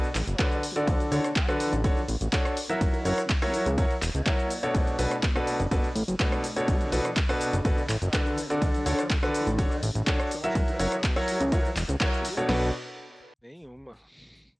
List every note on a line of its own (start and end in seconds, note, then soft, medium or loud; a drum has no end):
0.03 closed hi-hat soft
0.03 shaker soft
0.15 0.23 A1 medium
0.15 clap medium
0.15 open hi-hat loud
0.15 shaker medium
0.28 0.35 F#1 medium
0.28 closed hi-hat medium
0.28 shaker soft
0.39 0.62 D3 medium
0.39 0.62 D4 medium
0.39 0.62 F#4 medium
0.39 0.62 A4 medium
0.39 0.62 B4 medium
0.39 kick loud
0.39 clap loud
0.39 closed hi-hat medium
0.39 ride medium
0.39 shaker soft
0.52 closed hi-hat soft
0.52 shaker soft
0.63 open hi-hat loud
0.63 shaker medium
0.76 1.09 D3 medium
0.76 1.09 D4 medium
0.76 1.09 F#4 medium
0.76 1.09 A4 medium
0.76 1.09 D5 medium
0.76 closed hi-hat medium
0.76 shaker soft
0.87 0.95 D2 loud
0.87 kick loud
0.87 closed hi-hat medium
0.87 ride medium
0.87 shaker soft
1.00 closed hi-hat soft
1.00 shaker soft
1.12 1.19 D2 medium
1.12 1.27 D3 medium
1.12 1.27 D4 medium
1.12 1.27 F#4 medium
1.12 1.27 A4 medium
1.12 1.27 C#5 medium
1.12 open hi-hat loud
1.12 shaker medium
1.24 cross-stick medium
1.24 closed hi-hat medium
1.24 shaker soft
1.36 kick loud
1.36 clap loud
1.36 closed hi-hat medium
1.36 ride medium
1.36 shaker soft
1.48 1.72 D3 medium
1.48 1.72 D4 medium
1.48 1.72 F#4 medium
1.48 1.72 A4 medium
1.48 1.72 B4 medium
1.48 cross-stick medium
1.48 closed hi-hat soft
1.48 shaker soft
1.60 open hi-hat loud
1.60 shaker medium
1.73 1.86 A1 loud
1.73 closed hi-hat medium
1.73 shaker soft
1.84 1.92 D1 medium
1.84 1.99 D3 medium
1.84 1.99 D4 medium
1.84 1.99 F#4 medium
1.84 1.99 A4 medium
1.84 1.99 C#5 medium
1.84 kick loud
1.84 closed hi-hat medium
1.84 ride medium
1.84 shaker soft
1.97 closed hi-hat soft
1.97 shaker soft
2.08 2.16 A1 medium
2.08 open hi-hat loud
2.08 shaker medium
2.21 2.28 A1 medium
2.21 closed hi-hat medium
2.21 shaker soft
2.33 2.56 D4 medium
2.33 2.56 F#4 medium
2.33 2.56 A4 medium
2.33 2.56 C#5 medium
2.33 kick loud
2.33 clap loud
2.33 closed hi-hat soft
2.33 ride medium
2.33 shaker soft
2.45 cross-stick medium
2.45 closed hi-hat soft
2.45 shaker soft
2.57 open hi-hat loud
2.57 shaker medium
2.69 3.02 F#3 medium
2.69 3.02 E4 medium
2.69 3.02 F#4 medium
2.69 3.02 A#4 medium
2.69 3.02 E5 medium
2.69 closed hi-hat medium
2.69 shaker soft
2.81 2.89 F#1 loud
2.81 kick loud
2.81 closed hi-hat soft
2.81 ride medium
2.81 shaker soft
2.94 closed hi-hat soft
2.94 shaker soft
3.05 3.13 F#1 medium
3.05 3.20 F#3 medium
3.05 3.20 E4 medium
3.05 3.20 F#4 medium
3.05 3.20 A#4 medium
3.05 3.20 C#5 medium
3.05 open hi-hat loud
3.05 shaker medium
3.18 cross-stick medium
3.18 closed hi-hat medium
3.18 shaker soft
3.29 kick loud
3.29 clap loud
3.29 closed hi-hat medium
3.29 ride medium
3.29 shaker soft
3.42 3.65 F#3 medium
3.42 3.65 E4 medium
3.42 3.65 F#4 medium
3.42 3.65 A#4 medium
3.42 3.65 C#5 loud
3.42 cross-stick medium
3.42 open hi-hat medium
3.42 shaker soft
3.54 open hi-hat loud
3.54 shaker medium
3.66 3.79 C#2 loud
3.66 closed hi-hat medium
3.66 shaker soft
3.78 3.86 F#2 medium
3.78 3.93 F#3 medium
3.78 3.93 E4 medium
3.78 3.93 F#4 medium
3.78 3.93 A#4 medium
3.78 3.93 C#5 medium
3.78 kick loud
3.78 closed hi-hat medium
3.78 ride medium
3.78 shaker soft
3.91 closed hi-hat soft
3.91 shaker soft
4.02 4.10 E1 medium
4.02 clap medium
4.02 open hi-hat loud
4.02 shaker medium
4.15 4.22 C#2 medium
4.15 closed hi-hat medium
4.15 shaker soft
4.26 4.50 F#3 medium
4.26 4.50 E4 medium
4.26 4.50 F#4 medium
4.26 4.50 A#4 medium
4.26 4.50 C#5 medium
4.26 kick loud
4.26 clap loud
4.26 closed hi-hat soft
4.26 ride medium
4.26 shaker soft
4.39 closed hi-hat soft
4.39 shaker soft
4.50 open hi-hat loud
4.50 shaker medium
4.63 4.96 B2 medium
4.63 4.96 D4 medium
4.63 4.96 F#4 medium
4.63 4.96 A4 medium
4.63 4.96 C#5 medium
4.63 closed hi-hat soft
4.63 shaker soft
4.75 4.82 B1 loud
4.75 kick loud
4.75 closed hi-hat medium
4.75 ride medium
4.75 shaker soft
4.87 closed hi-hat soft
4.87 shaker soft
4.99 5.06 B1 medium
4.99 5.14 B2 medium
4.99 5.14 D4 medium
4.99 5.14 F#4 medium
4.99 5.14 A4 medium
4.99 5.14 B4 medium
4.99 open hi-hat loud
4.99 shaker medium
5.11 cross-stick medium
5.11 closed hi-hat medium
5.11 shaker soft
5.23 kick loud
5.23 clap loud
5.23 closed hi-hat soft
5.23 ride medium
5.23 shaker soft
5.36 5.59 B2 medium
5.36 5.59 D4 medium
5.36 5.59 F#4 medium
5.36 5.59 A4 medium
5.36 5.59 B4 medium
5.36 cross-stick medium
5.36 closed hi-hat soft
5.36 shaker soft
5.47 open hi-hat loud
5.47 shaker medium
5.60 5.67 F#1 medium
5.60 closed hi-hat medium
5.60 shaker soft
5.71 5.79 F#1 loud
5.71 5.86 B2 medium
5.71 5.86 D4 medium
5.71 5.86 F#4 medium
5.71 5.86 A4 medium
5.71 5.86 B4 medium
5.71 kick loud
5.71 closed hi-hat medium
5.71 ride medium
5.71 shaker soft
5.84 closed hi-hat soft
5.84 shaker soft
5.95 6.03 A1 medium
5.95 open hi-hat loud
5.95 shaker medium
6.08 6.15 F#1 medium
6.08 closed hi-hat medium
6.08 shaker soft
6.20 6.43 B2 medium
6.20 6.43 D4 medium
6.20 6.43 F#4 medium
6.20 6.43 A4 medium
6.20 6.43 B4 medium
6.20 kick loud
6.20 clap loud
6.20 closed hi-hat soft
6.20 ride medium
6.20 shaker soft
6.32 cross-stick medium
6.32 closed hi-hat soft
6.32 shaker soft
6.44 open hi-hat loud
6.44 shaker medium
6.56 6.90 B2 medium
6.56 6.90 D4 medium
6.56 6.90 F#4 medium
6.56 6.90 A4 medium
6.56 6.90 C#5 medium
6.56 closed hi-hat soft
6.56 shaker soft
6.68 6.76 B1 loud
6.68 kick loud
6.68 closed hi-hat medium
6.68 ride medium
6.68 shaker soft
6.81 closed hi-hat soft
6.81 shaker soft
6.92 7.00 B1 medium
6.92 7.07 B2 medium
6.92 7.07 D4 medium
6.92 7.07 F#4 medium
6.92 7.07 A4 medium
6.92 7.07 B4 medium
6.92 open hi-hat loud
6.92 shaker medium
7.05 cross-stick medium
7.05 closed hi-hat medium
7.05 shaker soft
7.16 kick loud
7.16 clap loud
7.16 closed hi-hat medium
7.16 ride medium
7.16 shaker soft
7.29 7.52 B2 medium
7.29 7.53 D4 medium
7.29 7.53 F#4 medium
7.29 7.53 A4 medium
7.29 7.53 B4 loud
7.29 cross-stick medium
7.29 open hi-hat medium
7.29 shaker soft
7.41 open hi-hat loud
7.41 shaker medium
7.53 7.60 F#1 loud
7.53 closed hi-hat medium
7.53 shaker soft
7.65 7.73 F#1 loud
7.65 7.80 B2 medium
7.65 7.80 D4 medium
7.65 7.80 F#4 medium
7.65 7.80 A4 medium
7.65 7.80 B4 medium
7.65 kick loud
7.65 closed hi-hat medium
7.65 ride medium
7.65 shaker soft
7.78 closed hi-hat soft
7.78 shaker soft
7.89 7.97 A1 loud
7.89 clap medium
7.89 open hi-hat loud
7.89 shaker medium
8.02 8.09 F#1 medium
8.02 closed hi-hat medium
8.02 shaker soft
8.13 8.36 D3 medium
8.13 8.36 D4 medium
8.13 8.36 F#4 medium
8.13 8.36 A4 medium
8.13 8.36 B4 medium
8.13 kick loud
8.13 clap loud
8.13 closed hi-hat medium
8.13 ride medium
8.13 shaker soft
8.26 closed hi-hat soft
8.26 shaker soft
8.38 open hi-hat loud
8.38 shaker medium
8.50 8.83 D3 medium
8.50 8.83 D4 medium
8.50 8.83 F#4 medium
8.50 8.83 A4 medium
8.50 8.83 D5 medium
8.50 closed hi-hat medium
8.50 shaker soft
8.62 8.69 D2 loud
8.62 kick loud
8.62 closed hi-hat medium
8.62 ride medium
8.62 shaker soft
8.74 closed hi-hat soft
8.74 shaker soft
8.86 8.94 D2 medium
8.86 9.01 D3 medium
8.86 9.01 D4 medium
8.86 9.01 F#4 medium
8.86 9.01 A4 medium
8.86 9.01 C#5 medium
8.86 open hi-hat loud
8.86 shaker medium
8.99 cross-stick medium
8.99 closed hi-hat medium
8.99 shaker soft
9.10 kick loud
9.10 clap loud
9.10 closed hi-hat medium
9.10 ride medium
9.10 shaker soft
9.23 9.46 D3 medium
9.23 9.46 D4 medium
9.23 9.46 F#4 medium
9.23 9.46 A4 medium
9.23 9.46 B4 loud
9.23 cross-stick medium
9.23 closed hi-hat soft
9.23 shaker soft
9.34 open hi-hat medium
9.34 shaker medium
9.47 9.60 A1 medium
9.47 closed hi-hat medium
9.47 shaker soft
9.58 9.66 D1 loud
9.58 9.73 D3 medium
9.58 9.73 D4 medium
9.58 9.73 F#4 medium
9.58 9.73 A4 medium
9.58 9.73 C#5 medium
9.58 kick loud
9.58 closed hi-hat medium
9.58 ride medium
9.58 shaker medium
9.71 closed hi-hat soft
9.71 shaker soft
9.83 9.90 A1 medium
9.83 open hi-hat loud
9.83 shaker medium
9.95 10.02 A1 medium
9.95 closed hi-hat medium
9.95 shaker soft
10.07 10.30 D4 medium
10.07 10.30 F#4 medium
10.07 10.30 A4 medium
10.07 10.30 C#5 medium
10.07 kick loud
10.07 clap loud
10.07 closed hi-hat medium
10.07 ride medium
10.07 shaker soft
10.20 cross-stick medium
10.20 closed hi-hat soft
10.20 shaker soft
10.31 open hi-hat loud
10.31 shaker medium
10.44 10.77 F#3 medium
10.44 10.77 E4 medium
10.44 10.77 F#4 medium
10.44 10.77 A#4 medium
10.44 10.77 E5 medium
10.44 closed hi-hat medium
10.44 shaker soft
10.55 10.63 F#1 loud
10.55 kick loud
10.55 closed hi-hat medium
10.55 ride medium
10.55 shaker soft
10.68 closed hi-hat soft
10.68 shaker soft
10.79 10.87 F#1 medium
10.79 10.94 F#3 medium
10.79 10.94 E4 medium
10.79 10.94 F#4 medium
10.79 10.94 A#4 medium
10.79 10.94 C#5 medium
10.79 open hi-hat loud
10.79 shaker medium
10.92 cross-stick medium
10.92 closed hi-hat medium
10.92 shaker soft
11.04 kick loud
11.04 clap loud
11.04 closed hi-hat medium
11.04 ride medium
11.04 shaker soft
11.16 11.40 F#3 loud
11.16 11.40 E4 medium
11.16 11.40 F#4 medium
11.16 11.40 A#4 medium
11.16 11.40 C#5 loud
11.16 cross-stick medium
11.16 open hi-hat medium
11.16 shaker soft
11.28 open hi-hat loud
11.28 shaker medium
11.40 11.54 C#2 loud
11.40 closed hi-hat medium
11.40 shaker soft
11.52 11.60 F#2 loud
11.52 11.67 F#3 medium
11.52 11.67 E4 medium
11.52 11.67 F#4 medium
11.52 11.67 A#4 medium
11.52 11.67 C#5 medium
11.52 kick loud
11.52 closed hi-hat medium
11.52 ride medium
11.52 shaker soft
11.65 closed hi-hat soft
11.65 shaker soft
11.76 11.84 E1 medium
11.76 clap medium
11.76 open hi-hat loud
11.76 shaker medium
11.89 11.96 C#2 medium
11.89 closed hi-hat medium
11.89 shaker soft
12.00 12.24 F#3 medium
12.00 12.24 E4 medium
12.00 12.24 F#4 medium
12.00 12.24 A#4 medium
12.00 12.24 C#5 medium
12.00 kick loud
12.00 clap loud
12.00 closed hi-hat medium
12.00 ride medium
12.00 shaker soft
12.13 closed hi-hat soft
12.13 shaker soft
12.25 open hi-hat loud
12.25 shaker medium
12.37 12.70 B2 medium
12.37 12.47 D4 medium
12.37 12.47 F#4 medium
12.37 12.47 A4 medium
12.37 12.70 C#5 medium
12.37 closed hi-hat medium
12.37 shaker soft
12.49 12.71 B1 loud
12.49 12.67 D4 medium
12.49 12.67 F#4 medium
12.49 12.67 A4 medium
12.49 12.67 B4 medium
12.49 snare loud
12.49 crash medium